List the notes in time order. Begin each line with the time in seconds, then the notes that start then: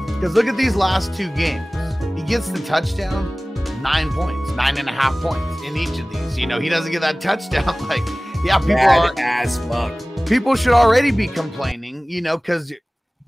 Already playing: C#3 E3 B3 D#4 E4 G#4 B4 C#6
0.08 C#2 E4 G#4 B4 C#5, kick, snare, closed hi-hat
0.26 closed hi-hat
0.36 B5, snare, clap, closed hi-hat
0.53 E4 G#4 B4 C#5
0.62 E2 E3 D#4 F#4 G#4 A#4 A#5, kick, open hi-hat
0.71 B4
0.80 D#2 E4 G#4 B4 D#5, closed hi-hat
0.90 E2 E4 G#4 B4 D#5 G#5, kick, closed hi-hat
1.18 closed hi-hat
1.36 E2 E4 G#4 B4 D#5, kick, closed hi-hat
1.45 E2, snare, clap, closed hi-hat
1.73 E3 E4 G#4 B4 D#5, kick, closed hi-hat
1.91 kick, closed hi-hat
2.00 F#2 F#3 C#4 E4 G#4 A#4, closed hi-hat
2.28 F#3 E4 F#4 A#4 C#5, kick, snare, closed hi-hat
2.46 F#3, closed hi-hat
2.56 snare, clap, closed hi-hat
2.83 F#2, kick, open hi-hat
3.01 F#1, closed hi-hat
3.10 G#1 G#3 C#4 D#4 F#4 G#4 A#4 C#5, kick, closed hi-hat
3.38 closed hi-hat
3.56 G#1 D#4 F#4 G#4 C#5, kick, closed hi-hat
3.66 A#5, snare, clap, closed hi-hat
3.84 G#1 B5
3.92 G#1 D#4 F#4 G#4 C#5 C#6, kick, closed hi-hat
4.11 kick, closed hi-hat
4.20 C#2 C#3 E3 B3 D#4 E4 G#4 B4, closed hi-hat
4.48 C#2 E4 G#4 B4 C#5, kick, snare, closed hi-hat
4.66 closed hi-hat
4.76 snare, clap, closed hi-hat
4.93 E4 G#4 B4 C#5
5.02 E2 E3 D#4 F#4 G#4 B4 D#6, kick, open hi-hat
5.21 D#2 E4 G#4 B4 D#5, closed hi-hat
5.31 E2 E4 G#4 B4 D#5 C#6, kick, closed hi-hat, tambourine
5.58 B5, closed hi-hat, tambourine
5.76 E2 E4 G#4 B4 D#5, kick, closed hi-hat
5.86 E2, snare, clap, closed hi-hat, tambourine
6.13 E3 E4 G#4 B4 D#5, kick, open hi-hat, tambourine
6.31 kick, closed hi-hat
6.41 F#3 C#4 E4 G#4 A#4
6.69 E4 F#4 A#4 C#5
7.25 F#5
7.51 G#1 G#3 C#4 D#4 F#4 G#4 A#4 C#5 G#5, kick, closed hi-hat, crash, tambourine
7.79 G#2 C#6, closed hi-hat, tambourine
7.97 G#2, kick, closed hi-hat
8.07 snare, clap, closed hi-hat, tambourine
8.34 D#2 C#6, kick, closed hi-hat, tambourine
8.52 kick, closed hi-hat
8.62 C#2 C#3 E3 B3 D#4 E4 G#4 B4, closed hi-hat, tambourine
8.81 B1
8.89 B1 E4 G#4 B4 C#5 B5, kick, snare, closed hi-hat, tambourine
9.07 closed hi-hat
9.17 A#5, snare, clap, closed hi-hat, tambourine
9.44 E2 E3 D#4 E4 F#4 G#4 B4 D#5 G#5, kick, open hi-hat
9.63 D#2, closed hi-hat
9.72 E2 E4 G#4 B4 D#5, kick, closed hi-hat, tambourine
9.99 E3, closed hi-hat, tambourine
10.17 E3, kick, closed hi-hat
10.27 snare, clap, closed hi-hat, tambourine
10.54 E2 E4 G#4 B4 D#5, kick, closed hi-hat, tambourine
10.72 kick, closed hi-hat
10.82 F#2 F#3 C#4 E4 G#4 A#4, closed hi-hat, tambourine
11.01 A#2
11.09 A#2, kick, snare, closed hi-hat, tambourine
11.26 E4 F#4 A#4 C#5, closed hi-hat
11.36 snare, clap, closed hi-hat, tambourine
11.54 E4 F#4 A#4 C#5
11.64 A#1 F#5, kick, open hi-hat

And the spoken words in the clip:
because look at these last two games he gets the touchdown nine points nine and a half points in each of these you know he doesn't get that touchdown like yeah people Mad are as fuck. people should already be complaining, you know, because